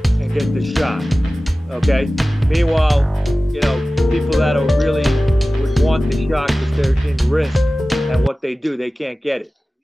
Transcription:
Already playing: A4
0.04 A1, kick, closed hi-hat, shaker
0.28 shaker
0.40 G3 B3 C4 D4, closed hi-hat, low conga, shaker
0.63 muted upright bass stroke, shaker
0.76 E2, snare, closed hi-hat, shaker
0.99 snare, shaker
1.11 kick, closed hi-hat, low conga, shaker
1.34 high conga, shaker
1.46 E2, closed hi-hat, shaker
1.71 shaker
1.83 G3 B3 C4 D4, kick, closed hi-hat, shaker
2.07 high conga, shaker
2.18 G#1, snare, closed hi-hat, shaker
2.42 kick, high conga, shaker
2.54 kick, closed hi-hat, low conga, shaker
2.77 kick, shaker
2.90 G1, kick, closed hi-hat, shaker
3.15 shaker
3.26 F4, closed hi-hat, low conga, shaker
3.50 muted upright bass stroke, shaker
3.62 D2 A4, snare, closed hi-hat, shaker
3.85 shaker
3.97 A#3 C4 F4 A4 A#4, kick, closed hi-hat, low conga, shaker
4.21 high conga, shaker
4.32 D2 C5, closed hi-hat, shaker
4.57 shaker
4.69 D5, kick, closed hi-hat, shaker
4.93 high conga, shaker
5.04 G#1 G4, snare, closed hi-hat, shaker
5.28 kick, high conga, shaker
5.41 closed hi-hat, low conga, shaker
5.65 shaker
5.76 G1 A3 A#3 C4 F4, kick, closed hi-hat, shaker
6.01 shaker
6.12 closed hi-hat, low conga, shaker
6.36 muted upright bass stroke, shaker
6.48 D2, snare, closed hi-hat, shaker
6.72 snare, shaker
6.84 kick, closed hi-hat, low conga, shaker
7.07 high conga, shaker
7.19 D2, closed hi-hat, shaker
7.43 snare, shaker
7.55 C5, kick, closed hi-hat, shaker
7.79 A4, high conga, shaker
7.90 D2 A#4, snare, closed hi-hat, shaker
8.14 kick, high conga, shaker

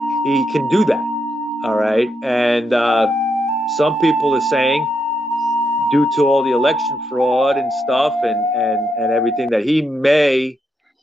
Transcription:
Already playing: A#3 D4 A#5
2.86 G5
3.48 A5
4.72 A#5
5.30 A#5
6.51 A#5
6.58 A5
7.19 G5
7.24 A5
7.31 G5
7.41 F5
8.45 F#5
8.73 F5
9.04 F#5
9.32 F5

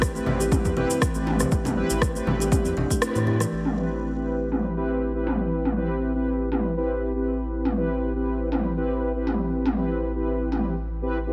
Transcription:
Already playing: A1 C4 E4 G4 B4
0.02 E4, kick, cross-stick, cabasa
0.15 A3 C4 E4 G4 B4, cabasa
0.26 A1, high conga, low conga
0.40 G4, muted conga, cabasa
0.52 C4 E4 G4 B4, kick, mid tom, cabasa
0.65 E2, kick, cabasa
0.77 A1 C4 E4 G4 B4, muted conga, low conga
0.90 high conga, cabasa
1.02 E3, kick, cross-stick, cabasa
1.14 A1 A3 C4 E4 G4 B4, cabasa
1.27 mid tom, muted conga
1.40 C4, cross-stick, low conga, cabasa
1.52 A1 A3, kick, cabasa
1.65 C4, mid tom, muted conga, low conga, cabasa
1.77 C4 E4 G4 B4
1.90 A1, high conga, cabasa
2.02 E4, kick, cross-stick, cabasa
2.15 A3 C4 E4 G4 B4, cabasa
2.27 A1, high conga, low conga
2.40 G4, muted conga, cabasa
2.52 C4 E4 G4 B4, kick, mid tom, cabasa
2.65 E2, cabasa
2.77 A1 D4, muted conga, low conga
2.90 A3, kick, cabasa
3.02 A3 C4 E4 G4 B4, cross-stick, cabasa
3.15 A2 A3, high conga, cabasa
3.27 C4 E4 G4 B4, muted conga, high conga
3.40 E3, cross-stick, cabasa
3.52 A1
3.65 mid tom
3.77 C4 E4 G4 B4
4.16 C4 E4 G4 B4
4.52 C4 E4 G4 B4, mid tom
4.77 C4 E4 G4 B4
5.15 C4 E4 G4 B4
5.27 mid tom
5.65 mid tom
5.77 C4 E4 G4 B4
6.15 C4 E4 G4 B4
6.52 C4 E4 G4 B4, mid tom
6.77 C4 E4 G4 B4
7.16 C4 E4 G4 B4
7.65 mid tom
7.77 C4 E4 G4 B4
8.16 C4 E4 G4 B4
8.52 C4 E4 G4 B4, mid tom
8.77 C4 E4 G4 B4
9.15 C4 E4 G4 B4
9.27 mid tom
9.66 mid tom
9.77 C4 E4 G4 B4
10.15 C4 E4 G4 B4
10.52 C4 E4 G4 B4, mid tom
11.02 C4 E4 G4 B4
11.27 C4 E4 G4 B4

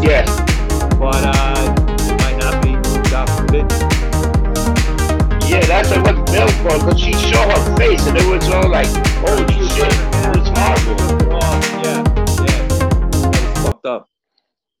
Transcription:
Already playing: G#3 F4
0.06 D#3 F3 C#4 G#4, kick, closed hi-hat
0.16 C#2 F3
0.27 C#2 G#3, open hi-hat
0.38 C#2 F4, closed hi-hat
0.48 D#3, kick, clap, closed hi-hat
0.59 G#3
0.70 C#2 D#3, open hi-hat
0.81 C#2 G#3, closed hi-hat
0.91 F3, kick, closed hi-hat
1.02 F3
1.13 C#2 D#3, open hi-hat
1.23 C#2 G#3, closed hi-hat
1.34 D#3, kick, clap, closed hi-hat
1.45 D#3
1.56 G#1 D#3, open hi-hat
1.66 C#2 G#3, closed hi-hat
1.77 D#3 G#3 C4 G4, kick, closed hi-hat
1.88 G#1 G#3
1.98 G#1 D#3, open hi-hat
2.09 G#1 G4, closed hi-hat
2.20 D#3, kick, clap, closed hi-hat
2.31 C4
2.41 G#1 C4, open hi-hat
2.52 G#1 C4, closed hi-hat
2.63 G3, kick, closed hi-hat
2.73 G3
2.84 G#1 D#3, open hi-hat
2.95 G#1 G4, closed hi-hat
3.05 D#3, kick, clap, closed hi-hat
3.16 G#3
3.27 G#2 D#3, open hi-hat
3.38 G#1 G#3, closed hi-hat
3.48 G3 A#3 A#4, kick, closed hi-hat
3.59 D#2 G3
3.70 D#2 A#3, open hi-hat
3.81 D#2 A#4, closed hi-hat
3.91 D#3, kick, clap, closed hi-hat
4.02 A#3
4.13 D#2 D#3, open hi-hat
4.23 D#2 A#3, closed hi-hat
4.34 G3, kick, closed hi-hat
4.45 G3
4.56 D#1 D#4, open hi-hat
4.66 D#2 A#3, closed hi-hat
4.77 D#3, kick, clap, closed hi-hat
4.88 D#3
4.98 D#2 G4, open hi-hat
5.09 D#2 D#4, closed hi-hat
5.20 D#3 G#3 C4 F4 G#4, kick, closed hi-hat
5.31 F2 G#3
5.41 F2 D#3, open hi-hat
5.52 F2 F4, closed hi-hat
5.63 D#3, kick, clap, closed hi-hat
5.74 C4
5.84 F2 C4, open hi-hat
5.95 F2 C4, closed hi-hat
6.05 F3, kick, closed hi-hat
6.16 F3
6.27 F2 D#3, open hi-hat
6.38 F2 F4, closed hi-hat
6.48 D#3, kick, clap, closed hi-hat
6.59 G#3
6.70 F1 D#3, open hi-hat
6.81 F2 G#3, closed hi-hat
6.91 F3 C#4 F4, kick, closed hi-hat
7.02 C#2 F3
7.13 C#2 G#3, open hi-hat
7.23 C#2 F4, closed hi-hat
7.34 D#3, kick, clap, closed hi-hat
7.45 G#3
7.55 C#2 D#3, open hi-hat
7.66 C#2 G#3, closed hi-hat
7.77 F3, kick, closed hi-hat
7.88 F3
7.98 C#2 D#3, open hi-hat
8.09 C#2 G#3, closed hi-hat
8.20 D#3, kick, clap, closed hi-hat
8.31 D#3
8.41 G#1 D#3, open hi-hat
8.52 C#2 G#3, closed hi-hat
8.62 D#3 C4 G4, kick, closed hi-hat
8.73 G#1 G#3
8.84 G#1 D#3, open hi-hat
8.95 G#1 G4, closed hi-hat
9.05 D#3, kick, clap, closed hi-hat
9.16 C4
9.27 G#1 C4, open hi-hat
9.38 G#1 C4, closed hi-hat
9.48 G3, kick, closed hi-hat
9.59 G3
9.70 G#1 D#3, open hi-hat
9.80 G#1 G4, closed hi-hat
9.91 D#3, kick, clap, closed hi-hat
10.02 G#3
10.13 G#2 D#3, open hi-hat
10.23 G#1 G#3, closed hi-hat
10.34 D#3 G3 A#3 A#4, kick, closed hi-hat
10.45 D#2 G3
10.55 D#2 A#3, open hi-hat
10.66 D#2 A#4, closed hi-hat
10.77 D#3, kick, clap, closed hi-hat
10.88 A#3
10.98 D#2 D#3, open hi-hat
11.09 D#2 A#3, closed hi-hat
11.20 G3, kick, closed hi-hat
11.31 G3
11.41 D#2 D#3, open hi-hat
11.52 D#2 D#3, clap, closed hi-hat
11.63 A#4, clap, closed hi-hat
11.73 G3
11.84 A#3, open hi-hat
11.95 A#3, closed hi-hat
12.06 D#3 G#3 C4 F4 G#4, kick, closed hi-hat
12.16 F2 G#3
12.27 F2 D#3, open hi-hat
12.38 F2 F4, closed hi-hat
12.48 D#3, kick, clap, closed hi-hat
12.59 C4
12.70 F2 C4, open hi-hat
12.81 F2 C4, closed hi-hat
12.91 F3, kick, closed hi-hat
13.02 F3
13.13 F2 D#3, open hi-hat
13.23 F2 F4, closed hi-hat
13.34 D#3, kick, clap, closed hi-hat
13.45 G#3
13.55 F1 D#3, open hi-hat
13.66 F2 G#3, closed hi-hat

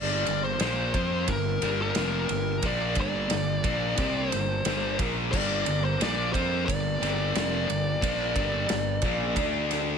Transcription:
Already playing: G1 G2 D3 G3 A#3 D4 A#4 D5
0.26 G1 G2 D3, ride
0.44 C5
0.60 A#1 A#2 F3 A#3, snare, ride
0.94 F2 F3 C4 F4, kick, ride
1.28 G1 G2 D3 A#4, kick, ride
1.62 G1 G2 D3 G3, ride
1.82 A#4
1.95 F1 F2 C3 F3, snare, ride
2.29 G1 G2 D3, ride
2.62 A#1 A#2 F3 A#3 D5, kick, ride
2.95 G1 G2 D3 G3, kick, ride
3.01 D5
3.30 G1 G2 D3, snare, ride
3.64 A#1 A#2 F3 A#3, kick, ride
3.97 C2 C3 G3 C4, kick, ride
4.29 G1 G2 C5, ride
4.33 D3, snare
4.65 G1 G2 D3 G3, snare, ride
4.99 A#1 A#2 F3 A#3, kick, ride
5.32 G1 G2 D3 D5, kick, crash
5.36 G3
5.66 G1 G2 D3, ride
5.85 C5
6.00 A#1 A#2 F3 A#3 D5, snare, ride
6.33 F2 F3 C4 F4 C5, kick, ride
6.66 G1 G2 D3 D5, kick, ride
7.01 G1 G2 D3 G3, snare, ride
7.35 F1 F2 C3 F3, snare, ride
7.68 G1 G2 D3, ride
8.01 A#1 A#2 F3 A#3, kick, ride
8.36 G1 G2 D3 G3, kick, ride
8.68 G1 G2 D3, snare, ride
8.72 D3
9.02 A#1 A#2 F3 A#3, kick, ride
9.36 D2 D3 A3 D4 A4, kick, ride
9.71 snare, ride

